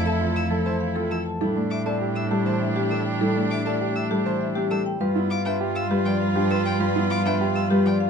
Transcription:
Already playing: F2 E3 F3 A3 C4 E4 A4 F5
0.06 A4 E5 A5
0.21 F4
0.36 F5 E6
0.51 F3 A4
0.66 E3 C5 A5
0.80 F5
0.95 C4 F4 A4
1.11 F3 A4 E6
1.26 A5
1.41 A2 G3 D4 E4 G4 A4
1.56 A3 D4
1.71 E5 D6
1.86 C4 A4 D5 A5
2.01 G4
2.16 E5 E6
2.31 G3 G4 A4
2.46 E3 C5 A5
2.61 E5
2.76 C4 G4
2.91 G3 A4 E6
3.06 G5
3.21 G3 E4 A4
3.36 A3 D4
3.51 E5 D6
3.66 C4 A4 D5 A5
3.81 G4
3.96 E5 E6
4.11 G3 G4 A4
4.26 E3 C5 A5
4.41 E5
4.55 C4 G4
4.71 G3 A4 E6
4.86 G5
5.01 G2 G3 F4 B4
5.15 B3 E4
5.30 F5 D6
5.45 D4 B4 E5 G5
5.61 G4
5.75 F5 E6
5.91 G3 G4 B4
6.05 F3 D5 G5
6.20 F5
6.35 D4 G4
6.50 G3 B4 E6
6.65 G5
6.80 G3 F4 B4
6.95 B3 E4
7.10 F5 D6
7.25 D4 B4 E5 G5
7.41 G4
7.55 F5 E6
7.70 G3 G4 B4
7.86 F3 D5 G5
8.00 F5

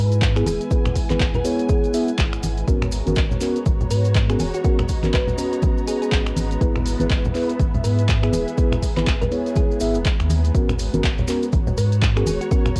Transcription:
Already playing: G#2 G#3 B3 E4 F#4 B4 E5 G#5
0.12 closed hi-hat, maracas
0.22 kick, clap, closed hi-hat, maracas
0.36 B3 E4 G#4 B4, finger snap, closed hi-hat, maracas
0.46 D#1 G#4, open hi-hat, high conga, maracas
0.61 closed hi-hat, maracas
0.71 B3 E4 G#4 B4 F#5, kick, closed hi-hat, maracas
0.85 finger snap, closed hi-hat, low conga, maracas
0.95 kick, open hi-hat, maracas
1.10 G#1 B3 E4 G#4 B4, clap, closed hi-hat, high conga, maracas
1.20 G#1, kick, clap, closed hi-hat, maracas
1.34 B4, low conga, maracas
1.44 B3 E4 G#4 C#5, open hi-hat, maracas
1.59 closed hi-hat, maracas
1.69 G#4, kick, closed hi-hat, high conga, maracas
1.84 closed hi-hat, maracas
1.94 B3 E4 G#4 E5, open hi-hat, maracas
2.08 closed hi-hat, maracas
2.18 G#1, kick, clap, closed hi-hat, maracas
2.33 finger snap, closed hi-hat, maracas
2.43 G#1, open hi-hat, high conga, maracas
2.57 closed hi-hat, maracas
2.67 G#1 B3 C#4 F#4 A#4 C#5 A#5, kick, closed hi-hat, maracas
2.82 finger snap, closed hi-hat, low conga, maracas
2.92 F#4, open hi-hat, maracas
3.02 C#5
3.06 G#1 B3 C#4 F#4 A#4, closed hi-hat, high conga, maracas
3.16 G#1, kick, clap, closed hi-hat, maracas
3.31 low conga, maracas
3.41 B3 C#4 F#4 A#4, clap, open hi-hat, maracas
3.56 closed hi-hat, maracas
3.66 G#1, kick, closed hi-hat, high conga, maracas
3.81 A#5, low conga, maracas
3.91 G#2 B4, open hi-hat, maracas
4.05 closed hi-hat, maracas
4.15 kick, clap, closed hi-hat, maracas
4.29 B3 C#4 F#4 G#4 A#4, finger snap, closed hi-hat, maracas
4.39 D#1 G#4, open hi-hat, high conga, maracas
4.54 F#4, closed hi-hat, maracas
4.64 B3 C#4 F#4 A#4 D#5, kick, closed hi-hat, maracas
4.79 finger snap, closed hi-hat, low conga, maracas
4.89 kick, open hi-hat, maracas
5.03 G#1 B3 C#4 F#4 A#4, clap, closed hi-hat, high conga, maracas
5.14 G#1 B4, kick, clap, closed hi-hat, maracas
5.28 low conga, maracas
5.38 B3 C#4 F#4 B4, open hi-hat, maracas
5.53 closed hi-hat, maracas
5.62 kick, closed hi-hat, high conga, maracas
5.78 maracas
5.87 G#4, open hi-hat, maracas
6.02 G#4, closed hi-hat, maracas
6.12 G#1, kick, clap, closed hi-hat, maracas
6.26 finger snap, closed hi-hat, maracas
6.36 G#1, open hi-hat, high conga, maracas
6.51 closed hi-hat, maracas
6.61 G#1 G#3 B3 E4 G#4 B4 E5, kick, closed hi-hat, maracas
6.76 finger snap, closed hi-hat, low conga, maracas
6.86 E5, open hi-hat, maracas
6.94 G#4
7.00 G#1 B3 E4 G#4 B4, closed hi-hat, high conga, maracas
7.10 G#1, kick, clap, closed hi-hat, maracas
7.25 low conga, maracas
7.35 B3 E4 G#4 B4, clap, open hi-hat, maracas
7.49 closed hi-hat, maracas
7.59 G#1, kick, closed hi-hat, high conga, maracas
7.74 low conga, maracas
7.84 G#2 B4, open hi-hat, maracas
7.99 closed hi-hat, maracas
8.09 kick, clap, closed hi-hat, maracas
8.23 B3 E4 G#4 B4, finger snap, closed hi-hat, maracas
8.33 D#1 G#4, open hi-hat, high conga, maracas
8.48 closed hi-hat, maracas
8.57 B3 E4 G#4 B4 A#5, kick, closed hi-hat, maracas
8.72 finger snap, closed hi-hat, low conga, maracas
8.82 kick, open hi-hat, maracas
8.97 G#1 B3 E4 G#4 B4, clap, closed hi-hat, high conga, maracas
9.07 G#1, kick, clap, closed hi-hat, maracas
9.21 B4, closed hi-hat, low conga, maracas
9.31 B3 E4 G#4 C#5, open hi-hat, maracas
9.46 closed hi-hat, maracas
9.55 G#4, kick, closed hi-hat, high conga, maracas
9.71 maracas
9.80 G#1 B3 E4 G#4 E5, open hi-hat, maracas
9.94 D#1, closed hi-hat, maracas
10.05 kick, clap, closed hi-hat, maracas
10.20 D#2, finger snap, closed hi-hat, maracas
10.30 open hi-hat, high conga, maracas
10.44 closed hi-hat, maracas
10.54 G#1 B3 C#4 F#4 A#4 C#5, kick, closed hi-hat, maracas
10.69 F#4, finger snap, closed hi-hat, low conga, maracas
10.79 open hi-hat, maracas
10.93 G#1 B3 C#4 F#4 A#4, closed hi-hat, high conga, maracas
11.04 G#1, kick, clap, closed hi-hat, maracas
11.18 low conga, maracas
11.28 B3 C#4 F#4 A#4, clap, open hi-hat, maracas
11.43 closed hi-hat, maracas
11.52 G#1, kick, closed hi-hat, high conga, maracas
11.57 C#5
11.67 low conga, maracas
11.78 G#2 B4, open hi-hat, maracas
11.92 closed hi-hat, maracas
12.02 kick, clap, closed hi-hat, maracas
12.16 B3 C#4 F#4 G#4 A#4, finger snap, closed hi-hat, maracas
12.26 D#1 G#4, open hi-hat, high conga, maracas
12.33 A#5
12.41 F#4, closed hi-hat, maracas
12.51 B3 C#4 F#4 A#4, kick, closed hi-hat, maracas
12.66 finger snap, closed hi-hat, low conga, maracas
12.76 kick, open hi-hat, maracas

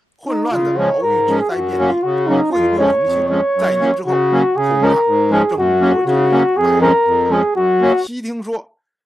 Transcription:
0.26 D#4
0.51 C#3 F4
0.77 F3 G#3 C#4 C#5
1.02 G#2 A#4
1.28 F3 G#3 C#4
1.39 G#4
1.51 F#2 F#4
1.79 F#3 A#3 C#4
1.90 F4
2.03 C#3 F#4
2.27 F#3 A#3 C#4 D#4
2.52 F2 F4
2.79 F3 G#3 C#4 C#5
3.04 F2
3.29 F3 G#3 C#4 C#5
3.55 F#2
3.80 F#3 A#3 C#4
4.06 C#3 F#4
4.32 F#3 A#3 C#4
4.56 C#3 G#4
4.82 F3 G#3 C#4 A#4
5.07 G#2
5.31 F3 G#3 C#4 G#4
5.56 F#2 F#4
5.81 F#3 A#3 C#4
6.05 C#3 F#4
6.31 F#3 A#3 C#4
6.55 F2 G#4
6.81 F3 G#3 C#4 A#4
7.05 F2
7.30 F3 G#3 C#4 G#4
7.55 F#2 F#4
7.81 F#3 A#3 C#4

